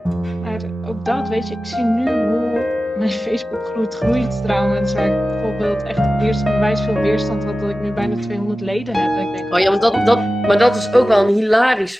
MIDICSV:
0, 0, Header, 1, 2, 480
1, 0, Start_track
1, 0, Tempo, 1010101
1, 29, Time_signature, 4, 2, 24, 8
1, 989, Tempo, 974026
1, 2429, Tempo, 991736
1, 5470, End_track
2, 0, Start_track
2, 0, Title_t, "Grand piano"
2, 0, Program_c, 0, 0
2, 0, Control_c, 0, 64, 127
2, 24, Note_on_c, 0, 41, 39
2, 38, Control_c, 0, 64, 0
2, 104, Control_c, 0, 64, 127
2, 504, Note_on_c, 0, 79, 66
2, 513, Note_on_c, 0, 56, 33
2, 821, Note_on_c, 0, 77, 61
2, 826, Note_off_c, 0, 79, 0
2, 983, Note_on_c, 0, 75, 76
2, 984, Note_off_c, 0, 77, 0
2, 989, Note_on_c, 0, 63, 32
2, 993, Note_on_c, 0, 70, 36
2, 1225, Note_on_c, 0, 72, 70
2, 1230, Note_off_c, 0, 75, 0
2, 1282, Note_off_c, 0, 56, 0
2, 1697, Note_off_c, 0, 70, 0
2, 1704, Note_on_c, 0, 70, 57
2, 1711, Note_off_c, 0, 72, 0
2, 1930, Note_off_c, 0, 41, 0
2, 1932, Note_off_c, 0, 63, 0
2, 1943, Note_on_c, 0, 74, 64
2, 1946, Note_off_c, 0, 70, 0
2, 1947, Note_on_c, 0, 36, 41
2, 1960, Control_c, 0, 64, 0
2, 2022, Control_c, 0, 64, 127
2, 2179, Note_on_c, 0, 72, 70
2, 2184, Note_off_c, 0, 74, 0
2, 2418, Note_on_c, 0, 75, 75
2, 2423, Note_off_c, 0, 72, 0
2, 2423, Note_on_c, 0, 63, 35
2, 2426, Note_on_c, 0, 70, 38
2, 2733, Note_on_c, 0, 74, 64
2, 2741, Note_off_c, 0, 75, 0
2, 2884, Note_off_c, 0, 36, 0
2, 2884, Note_off_c, 0, 63, 0
2, 2886, Note_off_c, 0, 70, 0
2, 2897, Note_on_c, 0, 77, 75
2, 2899, Note_off_c, 0, 74, 0
2, 2901, Note_on_c, 0, 37, 47
2, 2915, Control_c, 0, 64, 0
2, 2995, Control_c, 0, 64, 127
2, 3135, Note_on_c, 0, 75, 79
2, 3141, Note_off_c, 0, 77, 0
2, 3375, Note_on_c, 0, 73, 61
2, 3379, Note_off_c, 0, 75, 0
2, 3382, Note_on_c, 0, 63, 31
2, 3384, Note_on_c, 0, 68, 32
2, 3843, Note_off_c, 0, 37, 0
2, 3844, Note_off_c, 0, 63, 0
2, 3845, Note_off_c, 0, 68, 0
2, 3860, Note_off_c, 0, 73, 0
2, 3862, Note_on_c, 0, 46, 44
2, 3874, Control_c, 0, 64, 0
2, 3954, Control_c, 0, 64, 127
2, 4337, Note_on_c, 0, 80, 87
2, 4345, Note_on_c, 0, 63, 35
2, 4345, Note_on_c, 0, 70, 38
2, 4661, Note_on_c, 0, 79, 68
2, 4662, Note_off_c, 0, 80, 0
2, 4805, Note_off_c, 0, 46, 0
2, 4806, Note_off_c, 0, 63, 0
2, 4806, Note_off_c, 0, 70, 0
2, 4818, Note_on_c, 0, 78, 84
2, 4824, Note_off_c, 0, 79, 0
2, 4827, Note_on_c, 0, 44, 49
2, 4835, Control_c, 0, 64, 0
2, 4914, Control_c, 0, 64, 127
2, 5061, Note_on_c, 0, 75, 74
2, 5062, Note_off_c, 0, 78, 0
2, 5305, Note_on_c, 0, 66, 33
2, 5308, Note_on_c, 0, 70, 37
2, 5470, Note_off_c, 0, 44, 0
2, 5470, Note_off_c, 0, 66, 0
2, 5470, Note_off_c, 0, 70, 0
2, 5470, Note_off_c, 0, 75, 0
2, 5470, End_track
0, 0, End_of_file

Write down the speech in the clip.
maar ook dat, weet je, ik zie nu hoe mijn Facebook groeit, groeit trouwens. Waar ik bijvoorbeeld echt eerst onwijs veel weerstand had, dat ik nu bijna 200 leden heb. Dat ik denk, oh ja, maar dat, dat, maar dat is ook wel een hilarisch